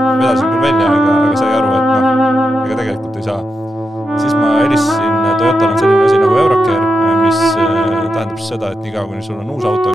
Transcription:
Already playing: A2 C4
0.43 E4
0.87 D4
1.33 C4
4.02 D4
4.91 E4
5.81 G4
6.26 F#4
6.70 E4
9.58 F#4

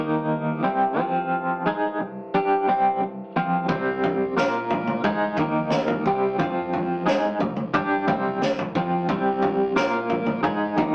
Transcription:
Already playing: C2 G2 D#3 A#3 D#4
0.63 C3 G3 C4
0.98 F3 C4 F4
1.66 G#3 D#4 G#4
2.01 C3 G3
2.34 G3 D4 G4
2.68 C3 G3 C4
3.02 C3 G3
3.36 F3 C4 F4
3.68 C2 C3 G3 C4, kick, floor tom
4.03 floor tom, high conga
4.37 A#2 A#3 F4 A#4, snare
4.70 floor tom, low conga
4.87 mid tom, high conga
5.04 G#2 G#3 D#4 G#4, kick, floor tom
5.23 low conga
5.37 D#2 D#3 A#3 D#4, kick, floor tom
5.56 high conga
5.70 snare, mid tom
5.88 floor tom
6.06 C2 C3 G3 C4, kick, low conga
6.39 F2 F3 C4 F4, kick, floor tom
6.73 floor tom, high conga
7.06 G#2 G#3 D#4 G#4, snare
7.40 C2 C3 G3, floor tom, mid tom, low conga
7.56 mid tom, high conga
7.74 G2 G3 D4 G4, kick, floor tom
7.92 low conga
8.07 C2 C3 G3 C4, kick, floor tom, mid tom
8.25 high conga
8.41 C2 C3 G3, snare, mid tom
8.59 floor tom
8.75 F2 F3 C4 F4, kick, low conga
9.08 C2 C3 G3 C4, kick, floor tom
9.42 floor tom, high conga
9.76 A#2 A#3 F4 A#4, snare
10.10 floor tom, low conga
10.26 mid tom, high conga
10.43 G#2 G#3 D#4 G#4, kick, floor tom
10.77 D#2 D#3 A#3 D#4, kick, floor tom

